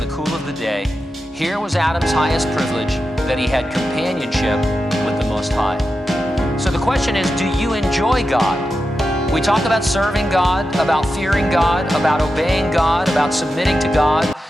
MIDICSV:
0, 0, Header, 1, 3, 480
1, 0, Start_track
1, 0, Key_signature, -4, "major"
1, 0, Tempo, 582129
1, 1661, Time_signature, 4, 2, 24, 8
1, 11815, End_track
2, 0, Start_track
2, 0, Title_t, "Grand piano"
2, 0, Program_c, 0, 0
2, 0, Control_c, 0, 64, 127
2, 0, Note_on_c, 0, 49, 43
2, 0, Note_on_c, 0, 53, 38
2, 0, Note_on_c, 0, 56, 54
2, 0, Note_on_c, 0, 61, 50
2, 0, Note_on_c, 0, 73, 61
2, 1662, Note_on_c, 0, 44, 66
2, 1662, Note_on_c, 0, 51, 67
2, 1663, Note_on_c, 0, 60, 97
2, 1663, Note_on_c, 0, 68, 118
2, 1664, Note_on_c, 0, 63, 90
2, 1674, Note_off_c, 0, 49, 0
2, 1674, Control_c, 0, 64, 0
2, 1675, Note_off_c, 0, 73, 0
2, 1676, Note_off_c, 0, 53, 0
2, 1676, Note_off_c, 0, 61, 0
2, 1679, Note_off_c, 0, 56, 0
2, 1835, Control_c, 0, 64, 127
2, 1879, Note_off_c, 0, 60, 0
2, 1879, Note_off_c, 0, 68, 0
2, 1880, Note_off_c, 0, 63, 0
2, 1902, Note_on_c, 0, 60, 64
2, 1902, Note_on_c, 0, 63, 56
2, 1903, Note_on_c, 0, 65, 75
2, 2119, Note_off_c, 0, 60, 0
2, 2119, Note_off_c, 0, 63, 0
2, 2119, Note_off_c, 0, 65, 0
2, 2145, Note_on_c, 0, 68, 81
2, 2146, Note_on_c, 0, 60, 75
2, 2146, Note_on_c, 0, 63, 61
2, 2577, Note_off_c, 0, 68, 0
2, 2578, Note_off_c, 0, 60, 0
2, 2578, Note_off_c, 0, 63, 0
2, 2619, Note_on_c, 0, 60, 62
2, 2621, Note_on_c, 0, 70, 76
2, 2622, Note_on_c, 0, 63, 65
2, 3054, Note_off_c, 0, 60, 0
2, 3055, Note_off_c, 0, 70, 0
2, 3056, Note_off_c, 0, 63, 0
2, 3100, Note_on_c, 0, 60, 74
2, 3100, Note_on_c, 0, 63, 68
2, 3101, Note_on_c, 0, 68, 80
2, 3534, Note_off_c, 0, 60, 0
2, 3535, Note_off_c, 0, 63, 0
2, 3535, Note_off_c, 0, 68, 0
2, 3548, Note_off_c, 0, 44, 0
2, 3548, Note_off_c, 0, 51, 0
2, 3580, Note_on_c, 0, 51, 67
2, 3580, Note_on_c, 0, 60, 107
2, 3580, Note_on_c, 0, 63, 91
2, 3580, Note_on_c, 0, 68, 115
2, 3581, Note_on_c, 0, 44, 73
2, 3797, Note_off_c, 0, 63, 0
2, 3797, Note_off_c, 0, 68, 0
2, 3798, Note_off_c, 0, 60, 0
2, 3821, Note_on_c, 0, 60, 67
2, 3821, Note_on_c, 0, 63, 64
2, 3821, Note_on_c, 0, 68, 75
2, 4038, Note_off_c, 0, 60, 0
2, 4038, Note_off_c, 0, 63, 0
2, 4038, Note_off_c, 0, 68, 0
2, 4058, Note_on_c, 0, 60, 71
2, 4060, Note_on_c, 0, 63, 66
2, 4060, Note_on_c, 0, 68, 87
2, 4493, Note_off_c, 0, 60, 0
2, 4494, Note_off_c, 0, 63, 0
2, 4494, Note_off_c, 0, 68, 0
2, 4542, Note_on_c, 0, 60, 65
2, 4542, Note_on_c, 0, 63, 68
2, 4542, Note_on_c, 0, 68, 84
2, 4975, Note_off_c, 0, 60, 0
2, 4975, Note_off_c, 0, 63, 0
2, 4975, Note_off_c, 0, 68, 0
2, 5022, Note_on_c, 0, 63, 78
2, 5024, Note_on_c, 0, 60, 82
2, 5024, Note_on_c, 0, 65, 82
2, 5227, Note_off_c, 0, 44, 0
2, 5227, Note_off_c, 0, 51, 0
2, 5252, Note_off_c, 0, 65, 0
2, 5261, Note_off_c, 0, 63, 0
2, 5262, Note_off_c, 0, 60, 0
2, 5264, Note_on_c, 0, 44, 64
2, 5264, Note_on_c, 0, 61, 69
2, 5265, Note_on_c, 0, 37, 65
2, 5265, Note_on_c, 0, 65, 66
2, 5265, Note_on_c, 0, 68, 84
2, 5271, Control_c, 0, 64, 0
2, 5405, Control_c, 0, 64, 127
2, 5696, Note_off_c, 0, 61, 0
2, 5696, Note_off_c, 0, 65, 0
2, 5696, Note_off_c, 0, 68, 0
2, 5741, Note_on_c, 0, 61, 69
2, 5743, Note_on_c, 0, 65, 62
2, 5743, Note_on_c, 0, 68, 77
2, 5958, Note_off_c, 0, 61, 0
2, 5958, Note_off_c, 0, 65, 0
2, 5958, Note_off_c, 0, 68, 0
2, 5981, Note_on_c, 0, 65, 75
2, 5982, Note_on_c, 0, 61, 77
2, 5982, Note_on_c, 0, 68, 84
2, 6414, Note_off_c, 0, 65, 0
2, 6415, Note_off_c, 0, 61, 0
2, 6415, Note_off_c, 0, 68, 0
2, 6461, Note_on_c, 0, 65, 68
2, 6462, Note_on_c, 0, 61, 72
2, 6463, Note_on_c, 0, 68, 86
2, 6894, Note_off_c, 0, 65, 0
2, 6895, Note_off_c, 0, 61, 0
2, 6895, Note_off_c, 0, 68, 0
2, 6937, Note_on_c, 0, 61, 79
2, 6937, Note_on_c, 0, 68, 79
2, 6938, Note_on_c, 0, 65, 69
2, 7148, Note_off_c, 0, 44, 0
2, 7149, Note_off_c, 0, 37, 0
2, 7181, Note_on_c, 0, 37, 62
2, 7181, Note_on_c, 0, 44, 64
2, 7372, Note_off_c, 0, 61, 0
2, 7372, Note_off_c, 0, 68, 0
2, 7373, Note_off_c, 0, 65, 0
2, 7417, Note_on_c, 0, 65, 98
2, 7418, Note_on_c, 0, 61, 104
2, 7418, Note_on_c, 0, 67, 119
2, 7635, Note_off_c, 0, 65, 0
2, 7636, Note_off_c, 0, 61, 0
2, 7636, Note_off_c, 0, 67, 0
2, 7655, Note_on_c, 0, 61, 72
2, 7656, Note_on_c, 0, 65, 63
2, 7657, Note_on_c, 0, 68, 72
2, 7874, Note_off_c, 0, 61, 0
2, 7875, Note_off_c, 0, 65, 0
2, 7875, Note_off_c, 0, 68, 0
2, 7895, Note_on_c, 0, 61, 74
2, 7895, Note_on_c, 0, 65, 66
2, 7896, Note_on_c, 0, 67, 83
2, 8331, Note_off_c, 0, 61, 0
2, 8331, Note_off_c, 0, 65, 0
2, 8332, Note_off_c, 0, 67, 0
2, 8374, Note_on_c, 0, 61, 72
2, 8374, Note_on_c, 0, 65, 60
2, 8376, Note_on_c, 0, 68, 74
2, 8810, Note_off_c, 0, 61, 0
2, 8811, Note_off_c, 0, 65, 0
2, 8811, Note_off_c, 0, 68, 0
2, 8857, Note_on_c, 0, 61, 73
2, 8857, Note_on_c, 0, 65, 75
2, 8857, Note_on_c, 0, 68, 83
2, 9066, Note_off_c, 0, 37, 0
2, 9066, Note_off_c, 0, 44, 0
2, 9292, Note_off_c, 0, 61, 0
2, 9292, Note_off_c, 0, 65, 0
2, 9292, Note_off_c, 0, 68, 0
2, 9341, Note_on_c, 0, 60, 98
2, 9342, Note_on_c, 0, 44, 68
2, 9342, Note_on_c, 0, 63, 86
2, 9342, Note_on_c, 0, 68, 106
2, 9343, Note_on_c, 0, 51, 70
2, 9347, Control_c, 0, 64, 0
2, 9500, Control_c, 0, 64, 127
2, 9557, Note_off_c, 0, 60, 0
2, 9557, Note_off_c, 0, 63, 0
2, 9557, Note_off_c, 0, 68, 0
2, 9582, Note_on_c, 0, 63, 62
2, 9583, Note_on_c, 0, 60, 71
2, 9584, Note_on_c, 0, 70, 75
2, 9797, Note_off_c, 0, 60, 0
2, 9797, Note_off_c, 0, 63, 0
2, 9798, Note_off_c, 0, 70, 0
2, 9821, Note_on_c, 0, 60, 73
2, 9822, Note_on_c, 0, 68, 86
2, 9823, Note_on_c, 0, 63, 68
2, 10254, Note_off_c, 0, 60, 0
2, 10254, Note_off_c, 0, 63, 0
2, 10254, Note_off_c, 0, 68, 0
2, 10299, Note_on_c, 0, 63, 63
2, 10300, Note_on_c, 0, 60, 69
2, 10301, Note_on_c, 0, 68, 85
2, 10732, Note_off_c, 0, 63, 0
2, 10733, Note_off_c, 0, 60, 0
2, 10733, Note_off_c, 0, 68, 0
2, 10781, Note_on_c, 0, 60, 80
2, 10781, Note_on_c, 0, 68, 90
2, 10782, Note_on_c, 0, 63, 67
2, 11213, Note_off_c, 0, 60, 0
2, 11213, Note_off_c, 0, 68, 0
2, 11214, Note_off_c, 0, 63, 0
2, 11226, Note_off_c, 0, 44, 0
2, 11227, Note_off_c, 0, 51, 0
2, 11262, Note_on_c, 0, 44, 71
2, 11262, Note_on_c, 0, 51, 69
2, 11262, Note_on_c, 0, 60, 110
2, 11262, Note_on_c, 0, 63, 101
2, 11262, Note_on_c, 0, 68, 107
2, 11477, Note_off_c, 0, 60, 0
2, 11477, Note_off_c, 0, 63, 0
2, 11477, Note_off_c, 0, 68, 0
2, 11503, Note_on_c, 0, 60, 69
2, 11503, Note_on_c, 0, 63, 66
2, 11504, Note_on_c, 0, 68, 81
2, 11717, Note_off_c, 0, 60, 0
2, 11717, Note_off_c, 0, 63, 0
2, 11718, Note_off_c, 0, 68, 0
2, 11742, Note_on_c, 0, 60, 79
2, 11742, Note_on_c, 0, 68, 82
2, 11743, Note_on_c, 0, 63, 70
2, 11815, Note_off_c, 0, 44, 0
2, 11815, Note_off_c, 0, 51, 0
2, 11815, Note_off_c, 0, 60, 0
2, 11815, Note_off_c, 0, 63, 0
2, 11815, Note_off_c, 0, 68, 0
2, 11815, End_track
3, 0, Start_track
3, 0, Title_t, "Drums"
3, 215, Note_on_c, 9, 39, 79
3, 221, Note_on_c, 9, 42, 75
3, 222, Note_on_c, 9, 38, 98
3, 297, Note_off_c, 9, 39, 0
3, 303, Note_off_c, 9, 42, 0
3, 304, Note_off_c, 9, 38, 0
3, 461, Note_on_c, 9, 42, 70
3, 543, Note_off_c, 9, 42, 0
3, 700, Note_on_c, 9, 42, 75
3, 701, Note_on_c, 9, 36, 72
3, 783, Note_off_c, 9, 42, 0
3, 784, Note_off_c, 9, 36, 0
3, 942, Note_on_c, 9, 42, 71
3, 1025, Note_off_c, 9, 42, 0
3, 1182, Note_on_c, 9, 38, 47
3, 1264, Note_off_c, 9, 38, 0
3, 1421, Note_on_c, 9, 45, 75
3, 1503, Note_off_c, 9, 45, 0
3, 1542, Note_on_c, 9, 43, 72
3, 1625, Note_off_c, 9, 43, 0
3, 1661, Note_on_c, 9, 36, 98
3, 1661, Note_on_c, 9, 49, 84
3, 1744, Note_off_c, 9, 36, 0
3, 1744, Note_off_c, 9, 49, 0
3, 1897, Note_on_c, 9, 42, 62
3, 1901, Note_on_c, 9, 36, 72
3, 1980, Note_off_c, 9, 42, 0
3, 1983, Note_off_c, 9, 36, 0
3, 2019, Note_on_c, 9, 42, 42
3, 2102, Note_off_c, 9, 42, 0
3, 2135, Note_on_c, 9, 39, 80
3, 2141, Note_on_c, 9, 38, 92
3, 2141, Note_on_c, 9, 42, 72
3, 2217, Note_off_c, 9, 39, 0
3, 2223, Note_off_c, 9, 42, 0
3, 2224, Note_off_c, 9, 38, 0
3, 2379, Note_on_c, 9, 36, 80
3, 2380, Note_on_c, 9, 42, 73
3, 2461, Note_off_c, 9, 36, 0
3, 2462, Note_off_c, 9, 42, 0
3, 2619, Note_on_c, 9, 42, 80
3, 2621, Note_on_c, 9, 36, 73
3, 2701, Note_off_c, 9, 42, 0
3, 2703, Note_off_c, 9, 36, 0
3, 2861, Note_on_c, 9, 36, 83
3, 2862, Note_on_c, 9, 42, 67
3, 2944, Note_off_c, 9, 36, 0
3, 2944, Note_off_c, 9, 42, 0
3, 3096, Note_on_c, 9, 39, 77
3, 3100, Note_on_c, 9, 42, 76
3, 3103, Note_on_c, 9, 38, 89
3, 3179, Note_off_c, 9, 39, 0
3, 3183, Note_off_c, 9, 42, 0
3, 3186, Note_off_c, 9, 38, 0
3, 3342, Note_on_c, 9, 42, 53
3, 3424, Note_off_c, 9, 42, 0
3, 3464, Note_on_c, 9, 42, 53
3, 3546, Note_off_c, 9, 42, 0
3, 3582, Note_on_c, 9, 36, 114
3, 3583, Note_on_c, 9, 42, 94
3, 3664, Note_off_c, 9, 36, 0
3, 3666, Note_off_c, 9, 42, 0
3, 3818, Note_on_c, 9, 42, 63
3, 3821, Note_on_c, 9, 36, 70
3, 3900, Note_off_c, 9, 42, 0
3, 3903, Note_off_c, 9, 36, 0
3, 4055, Note_on_c, 9, 39, 86
3, 4061, Note_on_c, 9, 42, 78
3, 4062, Note_on_c, 9, 38, 93
3, 4137, Note_off_c, 9, 39, 0
3, 4143, Note_off_c, 9, 42, 0
3, 4144, Note_off_c, 9, 38, 0
3, 4299, Note_on_c, 9, 36, 82
3, 4303, Note_on_c, 9, 42, 81
3, 4382, Note_off_c, 9, 36, 0
3, 4385, Note_off_c, 9, 42, 0
3, 4420, Note_on_c, 9, 38, 33
3, 4502, Note_off_c, 9, 38, 0
3, 4539, Note_on_c, 9, 42, 80
3, 4541, Note_on_c, 9, 36, 70
3, 4622, Note_off_c, 9, 42, 0
3, 4623, Note_off_c, 9, 36, 0
3, 4778, Note_on_c, 9, 42, 71
3, 4780, Note_on_c, 9, 36, 88
3, 4861, Note_off_c, 9, 42, 0
3, 4862, Note_off_c, 9, 36, 0
3, 5013, Note_on_c, 9, 39, 74
3, 5017, Note_on_c, 9, 42, 83
3, 5020, Note_on_c, 9, 38, 91
3, 5096, Note_off_c, 9, 39, 0
3, 5100, Note_off_c, 9, 42, 0
3, 5103, Note_off_c, 9, 38, 0
3, 5256, Note_on_c, 9, 42, 58
3, 5257, Note_on_c, 9, 36, 82
3, 5338, Note_off_c, 9, 42, 0
3, 5340, Note_off_c, 9, 36, 0
3, 5496, Note_on_c, 9, 42, 94
3, 5498, Note_on_c, 9, 36, 106
3, 5579, Note_off_c, 9, 42, 0
3, 5581, Note_off_c, 9, 36, 0
3, 5735, Note_on_c, 9, 42, 63
3, 5739, Note_on_c, 9, 36, 76
3, 5817, Note_off_c, 9, 42, 0
3, 5821, Note_off_c, 9, 36, 0
3, 5972, Note_on_c, 9, 39, 88
3, 5978, Note_on_c, 9, 42, 71
3, 5979, Note_on_c, 9, 38, 95
3, 6054, Note_off_c, 9, 39, 0
3, 6060, Note_off_c, 9, 42, 0
3, 6061, Note_off_c, 9, 38, 0
3, 6216, Note_on_c, 9, 36, 87
3, 6218, Note_on_c, 9, 42, 74
3, 6298, Note_off_c, 9, 36, 0
3, 6300, Note_off_c, 9, 42, 0
3, 6337, Note_on_c, 9, 38, 32
3, 6419, Note_off_c, 9, 38, 0
3, 6457, Note_on_c, 9, 42, 76
3, 6458, Note_on_c, 9, 36, 72
3, 6539, Note_off_c, 9, 42, 0
3, 6541, Note_off_c, 9, 36, 0
3, 6697, Note_on_c, 9, 42, 72
3, 6698, Note_on_c, 9, 36, 79
3, 6780, Note_off_c, 9, 42, 0
3, 6781, Note_off_c, 9, 36, 0
3, 6930, Note_on_c, 9, 39, 76
3, 6934, Note_on_c, 9, 42, 85
3, 6937, Note_on_c, 9, 38, 96
3, 7012, Note_off_c, 9, 39, 0
3, 7016, Note_off_c, 9, 42, 0
3, 7019, Note_off_c, 9, 38, 0
3, 7178, Note_on_c, 9, 42, 56
3, 7260, Note_off_c, 9, 42, 0
3, 7414, Note_on_c, 9, 42, 89
3, 7417, Note_on_c, 9, 36, 103
3, 7497, Note_off_c, 9, 42, 0
3, 7499, Note_off_c, 9, 36, 0
3, 7654, Note_on_c, 9, 42, 64
3, 7657, Note_on_c, 9, 36, 68
3, 7736, Note_off_c, 9, 42, 0
3, 7740, Note_off_c, 9, 36, 0
3, 7776, Note_on_c, 9, 42, 48
3, 7858, Note_off_c, 9, 42, 0
3, 7889, Note_on_c, 9, 39, 74
3, 7895, Note_on_c, 9, 42, 82
3, 7896, Note_on_c, 9, 38, 105
3, 7972, Note_off_c, 9, 39, 0
3, 7977, Note_off_c, 9, 42, 0
3, 7978, Note_off_c, 9, 38, 0
3, 8135, Note_on_c, 9, 36, 82
3, 8136, Note_on_c, 9, 42, 77
3, 8218, Note_off_c, 9, 36, 0
3, 8218, Note_off_c, 9, 42, 0
3, 8256, Note_on_c, 9, 38, 33
3, 8338, Note_off_c, 9, 38, 0
3, 8375, Note_on_c, 9, 42, 83
3, 8377, Note_on_c, 9, 36, 75
3, 8458, Note_off_c, 9, 42, 0
3, 8459, Note_off_c, 9, 36, 0
3, 8615, Note_on_c, 9, 42, 69
3, 8617, Note_on_c, 9, 36, 87
3, 8697, Note_off_c, 9, 42, 0
3, 8700, Note_off_c, 9, 36, 0
3, 8852, Note_on_c, 9, 39, 67
3, 8855, Note_on_c, 9, 42, 87
3, 8858, Note_on_c, 9, 38, 91
3, 8934, Note_off_c, 9, 39, 0
3, 8938, Note_off_c, 9, 42, 0
3, 8941, Note_off_c, 9, 38, 0
3, 9098, Note_on_c, 9, 36, 85
3, 9100, Note_on_c, 9, 46, 58
3, 9180, Note_off_c, 9, 36, 0
3, 9183, Note_off_c, 9, 46, 0
3, 9334, Note_on_c, 9, 54, 40
3, 9339, Note_on_c, 9, 36, 115
3, 9340, Note_on_c, 9, 42, 91
3, 9417, Note_off_c, 9, 54, 0
3, 9421, Note_off_c, 9, 36, 0
3, 9422, Note_off_c, 9, 42, 0
3, 9570, Note_on_c, 9, 54, 29
3, 9575, Note_on_c, 9, 42, 60
3, 9579, Note_on_c, 9, 36, 71
3, 9653, Note_off_c, 9, 54, 0
3, 9658, Note_off_c, 9, 42, 0
3, 9661, Note_off_c, 9, 36, 0
3, 9811, Note_on_c, 9, 54, 78
3, 9813, Note_on_c, 9, 39, 79
3, 9819, Note_on_c, 9, 42, 78
3, 9820, Note_on_c, 9, 38, 105
3, 9893, Note_off_c, 9, 54, 0
3, 9896, Note_off_c, 9, 39, 0
3, 9902, Note_off_c, 9, 42, 0
3, 9903, Note_off_c, 9, 38, 0
3, 10057, Note_on_c, 9, 36, 79
3, 10058, Note_on_c, 9, 42, 76
3, 10059, Note_on_c, 9, 54, 40
3, 10139, Note_off_c, 9, 36, 0
3, 10141, Note_off_c, 9, 42, 0
3, 10142, Note_off_c, 9, 54, 0
3, 10178, Note_on_c, 9, 38, 33
3, 10260, Note_off_c, 9, 38, 0
3, 10298, Note_on_c, 9, 42, 78
3, 10299, Note_on_c, 9, 36, 82
3, 10381, Note_off_c, 9, 36, 0
3, 10381, Note_off_c, 9, 42, 0
3, 10534, Note_on_c, 9, 54, 46
3, 10539, Note_on_c, 9, 36, 86
3, 10539, Note_on_c, 9, 42, 73
3, 10617, Note_off_c, 9, 54, 0
3, 10621, Note_off_c, 9, 36, 0
3, 10621, Note_off_c, 9, 42, 0
3, 10770, Note_on_c, 9, 54, 80
3, 10772, Note_on_c, 9, 39, 74
3, 10776, Note_on_c, 9, 42, 93
3, 10779, Note_on_c, 9, 38, 99
3, 10852, Note_off_c, 9, 54, 0
3, 10855, Note_off_c, 9, 39, 0
3, 10858, Note_off_c, 9, 42, 0
3, 10861, Note_off_c, 9, 38, 0
3, 11013, Note_on_c, 9, 54, 41
3, 11019, Note_on_c, 9, 46, 60
3, 11095, Note_off_c, 9, 54, 0
3, 11101, Note_off_c, 9, 46, 0
3, 11141, Note_on_c, 9, 42, 52
3, 11223, Note_off_c, 9, 42, 0
3, 11255, Note_on_c, 9, 54, 44
3, 11256, Note_on_c, 9, 42, 96
3, 11258, Note_on_c, 9, 36, 112
3, 11338, Note_off_c, 9, 42, 0
3, 11338, Note_off_c, 9, 54, 0
3, 11340, Note_off_c, 9, 36, 0
3, 11492, Note_on_c, 9, 42, 66
3, 11495, Note_on_c, 9, 54, 31
3, 11497, Note_on_c, 9, 36, 74
3, 11575, Note_off_c, 9, 42, 0
3, 11577, Note_off_c, 9, 54, 0
3, 11580, Note_off_c, 9, 36, 0
3, 11729, Note_on_c, 9, 39, 81
3, 11733, Note_on_c, 9, 54, 79
3, 11735, Note_on_c, 9, 42, 76
3, 11736, Note_on_c, 9, 38, 101
3, 11812, Note_off_c, 9, 39, 0
3, 11815, Note_off_c, 9, 38, 0
3, 11815, Note_off_c, 9, 42, 0
3, 11815, Note_off_c, 9, 54, 0
3, 11815, End_track
0, 0, End_of_file